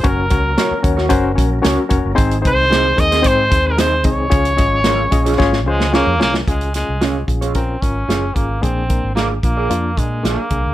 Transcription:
<<
  \new Staff \with { instrumentName = "Clean electric guitar" } { \time 4/4 \key des \major \tempo 4 = 112 r4 <des' ges' bes' des''>16 r8 <des' ges' bes' des''>16 r4 <des' ges' bes' des''>16 r8. | r4 <c' ees' aes' c''>16 r8 <c' ees' aes' c''>16 r4 <c' ees' aes' c''>16 r8. | r4 <des' f' aes' des''>16 r8 <des' f' aes' des''>16 r4 <des' f' aes' des''>16 r8. | r4 <des' f' aes' des''>16 r8 <des' f' aes' des''>16 r4 <des' f' aes' des''>16 r8. |
r4 <bes f' aes' d''>16 r8 <bes f' aes' d''>16 r4 <bes f' aes' d''>16 r8. | }
  \new Staff \with { instrumentName = "Reed electric piano" } { \time 4/4 \key des \major <des' ges' bes' des''>8 <des' ges' bes' des''>8 <des' ges' bes' des''>8 <des' ges' bes' des''>8 <des' ges' bes' c''>8 <des' ges' bes' des''>8 <des' ges' bes' des''>8 <des' ges' bes' des''>8 | <c' ees' aes' c''>8 <c' ees' aes' c''>8 <c' ees' aes' c''>8 <c' ees' aes' bes'>8 <c' ees' aes' c''>8 <c' ees' aes' c''>8 <c' ees' aes' ees''>8 <c' ees' aes' ees''>8 | <des' f' aes' des''>8 <des' f' aes' ees''>8 <des' f' aes' bes'>8 <des' f' aes' ees''>8 <des' f' aes' des''>8 <des' f' aes' c''>8 <des' f' aes' des''>8 <des' f' aes' des''>8 | <des' f' aes'>8 <des' f' aes'>8 <des' f' aes'>8 <des' f' aes'>8 <des' f' bes'>8 <des' f' bes'>8 <des' f' aes'>8 <des' f' aes'>8 |
<bes d' aes'>8 <bes d' bes'>8 <bes d' aes'>8 <bes d' f'>8 <bes d' f'>8 <bes d' bes'>8 <bes d' aes'>8 <bes d' aes'>8 | }
  \new Staff \with { instrumentName = "Tonewheel organ" } { \time 4/4 \key des \major <bes bes'>1 | <aes aes'>1~ | <aes aes'>1 | r1 |
r1 | }
  \new Staff \with { instrumentName = "Tonewheel organ" } { \time 4/4 \key des \major <ges des'>1 | <ees c'>1 | <f des'>1 | r1 |
r1 | }
  \new Staff \with { instrumentName = "Trumpet" } { \time 4/4 \key des \major bes'4. r2 r8 | r8 c''4 ees''8 c''8. bes'16 c''8 des''8~ | des''2~ des''8 aes8 bes8 bes8 | aes8 aes4 r8 c'8 des'4 bes8 |
c'4 bes8 bes4 aes8 bes4 | }
  \new Staff \with { instrumentName = "Fingered electric bass" } { \clef bass \time 4/4 \key des \major ges,,8 des,8 r8 ees,8 ges,,8 bes,,8 des,16 r16 f,,16 ges,,16 | aes,,8 c,4 ees,8 aes,8 ees,4 c,8 | des,8 aes,,4 bes,,8 aes,,8 des,8. f,16 c,8 | des,8. c,8. bes,,4 aes,,8 ges,,8 aes,,8 |
bes,,8. aes,,8. bes,,8 f,8 bes,8 bes,,16 r16 c,16 d,16 | }
  \new DrumStaff \with { instrumentName = "Drums" } \drummode { \time 4/4 <hh bd>8 <hh bd>8 <hh sn>8 <hh bd>16 sn16 <hh bd>8 <hh bd>8 <hh sn>8 <hh bd>8 | <hh bd>16 hh16 <hh bd>8 <hh sn>8 <hh bd>16 <hh sn>16 <hh bd>8 <hh bd>8 <hh sn>8 <hh bd>8 | <hh bd>16 hh16 <hh bd>8 <hh sn>8 <hh bd>16 hh16 <bd sn>16 sn8 sn16 sn8 sn16 sn16 | <hh bd>16 hh16 <hh sn>8 <hh sn>8 <hh bd>16 hh16 <hh bd>8 <hh bd>8 <hh sn>8 <hh bd>8 |
<hh bd>8 <hh bd>8 <hh sn>8 <hh bd>8 hh8 <hh bd>8 <hh sn>8 <hh bd>8 | }
>>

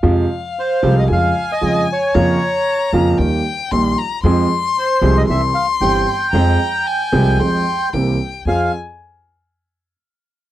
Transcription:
<<
  \new Staff \with { instrumentName = "Violin" } { \time 4/4 \key f \minor \tempo 4 = 114 f''2 aes''2 | bes''2 g''4 c'''8 bes''8 | c'''2 c'''2 | bes''4 aes''4 c'''4 g''4 |
aes''8 r2. r8 | }
  \new Staff \with { instrumentName = "Bandoneon" } { \time 4/4 \key f \minor r4 c''8. ees''16 f''8. ees''8. des''8~ | des''4. r2 r8 | r4 c''8. ees''16 e''8 f''8 g''4~ | g''2. r4 |
f''8 r2. r8 | }
  \new Staff \with { instrumentName = "Grand piano" } { \clef bass \time 4/4 \key f \minor <f, c f aes f'>8 r4 <c, c f aes f'>8 <f, des f aes f'>8 r8 <f, des f aes f'>8 r8 | <f, des f bes f'>8 r4 <f, des f bes f'>8 <ees, ees g bes g'>8 r8 <bes,, bes, ees g bes g'>8 r8 | <f, f aes c' aes'>8 r4 <c, c f aes c' aes'>8 <c, c e g c' g'>8 r8 <g,, g, e g c' g'>8 r8 | <f, f aes c' aes'>8 r4 <c, c f aes c' aes'>8 <f, f aes c' aes'>8 r8 <c, c e bes c' g'>8 r8 |
<f, c' f' aes'>8 r2. r8 | }
  \new Staff \with { instrumentName = "Upright bass" } { \clef bass \time 4/4 \key f \minor f,8 r4 c,8 f,8 r8 f,8 r8 | f,8 r4 f,8 ees,8 r8 bes,,8 r8 | f,8 r4 c,8 c,8 r8 g,,8 r8 | f,8 r4 c,8 f,8 r8 c,8 r8 |
f,8 r2. r8 | }
>>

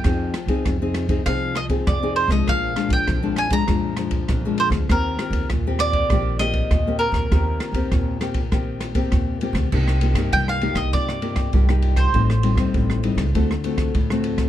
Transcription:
<<
  \new Staff \with { instrumentName = "Mandolin" } { \time 4/4 \key ees \major \tempo 4 = 99 g''2 f''8 ees''8 d''8 c''16 ees''16 | f''8. g''8. aes''16 bes''4.~ bes''16 c''8 | bes'4 r8 d''4 ees''4 bes'8~ | bes'2. r4 |
r4 g''16 f''8 ees''16 d''4.~ d''16 c''16~ | c''2.~ c''8 r8 | }
  \new Staff \with { instrumentName = "Nylon-string guitar" } { \time 4/4 \key ees \major << { <c' ees' aes'>8 r16 <c' ees' aes'>8 <c' ees' aes'>8 <c' ees' aes'>16 <c' ees' aes'>8 r16 <c' ees' aes'>8 <c' ees' aes'>8 <f aes d'>16~ | <f aes d'>8 <f aes d'>8. <f aes d'>8 <f aes d'>16 <f aes d'>8 <f aes d'>8. <f aes d'>8. | <bes c' g'>8 <bes c' g'>8 r16 <bes c' g'>8. <bes c' g'>8 <bes c' g'>8. <bes c' g'>8. | <bes c' g'>8. <bes c' g'>8. <bes c' g'>16 r16 <bes c' g'>8. <bes c' g'>8. <bes c' g'>8 |
<bes ees' g'>8 <bes ees' g'>16 <bes ees' g'>8. <bes ees' g'>4 <bes ees' g'>8 <bes ees' g'>16 <bes ees' g'>8. | <g c' ees'>16 r16 <g c' ees'>16 <g c' ees'>8. <g c' ees'>16 r16 <a c' fis'>16 r16 <a c' fis'>8 r16 <a c' fis'>8. | } \\ { f4 c4 f4 c4 | bes,4 f,4 bes,4 f,4 | ees4 bes,4 ees4 bes,4 | ees4 bes,4 ees4 bes,4 |
c4 g,4 c4 g,4 | a,4 a,4 d4 a,4 | } >> }
  \new Staff \with { instrumentName = "Upright bass" } { \clef bass \time 4/4 \key ees \major f,8 r16 f,16 f,4 c,4 f,8. c,16 | bes,,8 r16 bes,,16 bes,,4 f,4 bes,,8. d,16 | ees,8 r16 ees,16 ees,4 bes,,4 ees,8. ees,16 | ees,8 r16 ees,16 ees,4 bes,,4 ees,8. d,16 |
c,8. g,16 c,8. c,16 g,4 c,4 | a,,8. ees,16 a,,8. des,16 d,4 d,4 | }
  \new DrumStaff \with { instrumentName = "Drums" } \drummode { \time 4/4 <bd cymr ss>8 <cymr ss>16 <bd cymr>16 <bd cymr ss>8 <cymr ss>16 <bd cymr>16 <bd cymr ss>8 <cymr ss>16 <bd cymr>16 <bd cymr ss>8 cymr16 <bd cymr ss>16 | <bd cymr ss>8 <cymr ss>16 <bd cymr>16 <bd cymr ss>8 <cymr ss>16 <bd cymr>16 <bd cymr ss>8 <cymr ss>16 <bd cymr>16 <bd cymr ss>8 cymr16 <bd cymr ss>16 | <bd cymr ss>8 <cymr ss>16 <bd cymr>16 <bd cymr ss>8 <cymr ss>16 <bd cymr>16 <bd cymr ss>8 <cymr ss>16 <bd cymr>16 <bd cymr ss>8 cymr16 <bd cymr ss>16 | <bd cymr ss>8 <cymr ss>16 <bd cymr>16 <bd cymr ss>8 <cymr ss>16 <bd cymr>16 <bd cymr ss>8 <cymr ss>16 <bd cymr>16 <bd cymr ss>8 cymr16 <bd cymr ss>16 |
<cymc bd>16 ss16 cymr16 <bd cymr ss>16 <bd cymr>16 ss16 cymr16 <bd cymr ss>16 <bd cymr>16 ss16 cymr16 <bd cymr ss>16 <bd cymr>16 ss16 cymr16 <bd cymr ss>16 | <bd cymr>16 ss16 cymr16 <bd cymr ss>16 <bd cymr>16 ss16 cymr16 <bd cymr ss>16 <bd cymr>16 ss16 cymr16 <bd cymr ss>16 <bd cymr>16 ss16 cymr16 <bd cymr ss>16 | }
>>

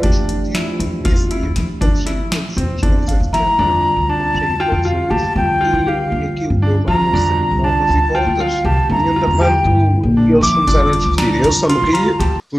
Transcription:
<<
  \new Staff \with { instrumentName = "Flute" } { \time 7/8 \key c \mixolydian \tempo 4 = 118 r2. r8 | r2. bes''8~ | bes''4 a''4 g''8 f''8 a''8 | g''4 f''4 r4 bes''8~ |
bes''4 a''4 g''8 f''8 a''8 | bes''4 g''4 r4 d'''8~ | d'''4 bes''4 c'''8 bes''8 a''8 | }
  \new Staff \with { instrumentName = "Grand piano" } { \time 7/8 \key c \mixolydian d'4 e'4 f'8 e'4 | d'8 e'4 c'8 d'4 e'8 | d'4 d'4 f'8 f'8 g'8~ | g'8 f'8 g'4 r8 d'8 f'8 |
d'4 d'4 f'8 f'8 g'8~ | g'8 f'8 g'4 r8 d'8 e'8 | d'4 d'4 f'8 f'8 g'8 | }
  \new Staff \with { instrumentName = "Tine electric piano" } { \time 7/8 \key c \mixolydian r2. r8 | r2 r8 f''8 e''8 | r2. r8 | r2. r8 |
r2. r8 | r2. r8 | r2. r8 | }
  \new Staff \with { instrumentName = "Tine electric piano" } { \time 7/8 \key c \mixolydian <e a d' g'>2.~ <e a d' g'>8~ | <e a d' g'>2.~ <e a d' g'>8 | <d g c' f'>2.~ <d g c' f'>8 | <d g c' f'>2.~ <d g c' f'>8 |
<d g c' f'>2.~ <d g c' f'>8 | <d g c' e'>2.~ <d g c' e'>8 | <d g c' f'>2.~ <d g c' f'>8 | }
  \new Staff \with { instrumentName = "Upright bass" } { \clef bass \time 7/8 \key c \mixolydian f,4. f,8 e,8 r16 f,16 f16 r16 | f,4. f,8 e,8 r16 f,16 f16 r16 | f,8 r16 d,8 r16 f,8 r16 f,8 r16 d,16 r16 | f,8 r16 d8. f,8. g,8. f8 |
f,8 r16 c,8 r16 d,8 r16 d,8 r16 c,16 r16 | f,8 r16 e,8. g,8. bes,,8. f8 | f,8 r16 d,8 r16 f,8 r16 f,8 r16 d,16 r16 | }
  \new DrumStaff \with { instrumentName = "Drums" } \drummode { \time 7/8 <hh bd>8 hh8 <hh sn>8 hh8 <hh bd>8 hh8 <hh sn>8 | <hh bd>8 <hh sn>8 <hh sn>8 hh8 <hh bd>8 <hh bd>8 <hh sn>8 | r4 r4 r4. | r4 r4 r4. |
r4 r4 r4. | r4 r4 r4. | <hh bd>8 hh8 <hh sn>8 hh8 hh8 hh8 <hh sn>8 | }
>>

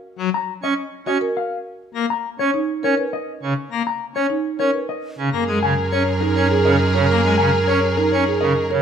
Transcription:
<<
  \new Staff \with { instrumentName = "Clean electric guitar" } { \time 3/4 \key ges \major \tempo 4 = 102 r8 bes''16 r16 ees''16 r8 ees''16 r16 f''16 r8 | r8 ais''16 r16 des''16 r8 des''16 r16 dis''16 r8 | r8 ais''16 r16 des''16 r8 des''16 r16 dis''16 r8 | r8 aes''16 r16 des''16 r16 bes'16 des''16 r16 ees''16 r16 bes'16 |
r8 aes''16 r16 des''16 r16 bes'16 des''16 r16 ees''16 r16 bes'16 | }
  \new Staff \with { instrumentName = "Alto flute" } { \time 3/4 \key ges \major r2. | r2. | r2. | bes'2.~ |
bes'2~ bes'8. r16 | }
  \new Staff \with { instrumentName = "Marimba" } { \time 3/4 \key ges \major r4. r16 ges'16 bes'16 r8. | r4 r16 dis'16 r16 ais'16 b'16 r8. | r4 r16 dis'16 r16 ais'16 b'16 r8. | r4. ees'16 r16 aes'16 bes'16 r16 des''16 |
r4. ees'16 r16 aes'16 bes'16 r16 des''16 | }
  \new Staff \with { instrumentName = "Violin section" } { \time 3/4 \key ges \major r2. | r2. | r2. | <aes' bes'>2.~ |
<aes' bes'>2~ <aes' bes'>8. r16 | }
  \new Staff \with { instrumentName = "Pipe organ" } { \time 3/4 \key ges \major r16 ges16 r8 des'16 r8 des'16 r4 | r16 ais16 r8 des'16 r8 des'16 r8. des16 | r16 ais16 r8 des'16 r8 des'16 r8. des16 | bes16 aes16 des16 r16 des'16 r8 des'16 r16 des16 r16 des16 |
bes16 aes16 des16 r16 des'16 r8 des'16 r16 des16 r16 des16 | }
  \new Staff \with { instrumentName = "Double bass" } { \clef bass \time 3/4 \key ges \major r2. | r2. | r2. | ges,2.~ |
ges,2. | }
>>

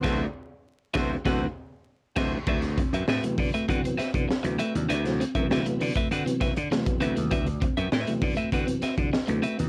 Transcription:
<<
  \new Staff \with { instrumentName = "Clean electric guitar" } { \time 4/4 \key d \mixolydian \tempo 4 = 99 <c' fis' b' e''>8 r4 <c' fis' b' e''>8 <c' fis' b' fis''>8 r4 <c' fis' b' e''>8 | <c' fis' b' e''>16 r8 <c' fis' b' e''>16 <c' fis' b' e''>16 r8 <c' fis' b' e''>16 <c' fis' b' fis''>16 r16 <c' fis' b' e''>16 r8. <c' fis' b' e''>16 r16 | <c' fis' b' e''>16 r8 <c' fis' b' e''>16 <c' fis' b' e''>16 r8 <c' fis' b' e''>16 <c' fis' b' fis''>16 r16 <c' fis' b' e''>16 r8. <c' fis' b' e''>16 r16 | <c' fis' b' e''>16 r8 <c' fis' b' e''>16 <c' fis' b' e''>16 r8 <c' fis' b' e''>16 <c' fis' b' fis''>16 r16 <c' fis' b' e''>16 r8. <c' fis' b' e''>16 r16 | }
  \new Staff \with { instrumentName = "Horn section" } { \time 4/4 \key d \mixolydian <a fis' c''>8 r4 <a fis' c''>8 <a fis' c''>8 r4 <a fis' c''>8 | r1 | r1 | r1 | }
  \new Staff \with { instrumentName = "Clean electric guitar" } { \time 4/4 \key d \mixolydian r1 | d'16 r16 c'16 r8 a16 r16 a16 r16 c'16 c'16 r8 a16 a16 r16 | d'16 r16 c'16 r8 a16 r16 a16 r16 c'16 c'16 r16 a16 r8 a16 | d'16 r16 c'16 r8 a16 r16 a16 r16 c'16 c'16 r8 a16 a16 r16 | }
  \new Staff \with { instrumentName = "Tonewheel organ" } { \clef bass \time 4/4 \key d \mixolydian <c e fis b>8 r4 <c e fis b>8 <c e fis b>8 r4 <c e fis c'>8 | r4 r16 <c e fis b>8 r16 <c e fis b>8 r16 <c e fis b>16 r16 <c e fis b>16 r16 <c e fis d'>16 | r16 <c e fis c'>16 r16 <c e fis a b>4 r8 <c e fis b>8 r16 <c e fis b>4~ | <c e fis b>16 r4 <c e fis b>8 r16 <c e fis b>8 r16 <c e fis d'>16 r16 <c e fis b>16 r16 <c e fis b>16 | }
  \new Staff \with { instrumentName = "Slap bass" } { \clef bass \time 4/4 \key d \mixolydian d,8 r4 d,8 d,8 r4 d,8 | d,8. fis,16 a,16 r16 d16 r16 d16 r8 d16 r16 d,16 r16 ees,16 | d,8. fis,16 d,16 r16 d16 r16 d16 r8 d16 r8 d,16 ees,16 | d,8. fis,16 a,16 r16 d16 r16 d16 r8 d16 r16 d,16 r16 ees,16 | }
  \new DrumStaff \with { instrumentName = "Drums" } \drummode { \time 4/4 <cymc bd sn>4 r8 <bd sn>8 <bd sn>4 r8 <cymc bd sn>8 | <cymc bd>16 <hh sn>16 <hh bd>16 hh16 sn16 hh16 <hho bd>16 hh16 <hh bd>16 hh16 <hh sn>16 <hh bd>16 sn16 hh16 hh16 hh16 | hh16 <hh sn>16 hh16 <hh bd>16 sn16 hh16 hho16 <hh bd>16 hh16 hh16 <hh bd sn>16 hh16 sn16 <hh bd>16 hh16 hh16 | <hh bd>16 hh16 <hh bd>16 hh16 sn16 hh16 <hho bd>16 hh16 <hh bd>16 hh16 <hh sn>16 <hh bd>16 sn16 hh16 hh16 hh16 | }
>>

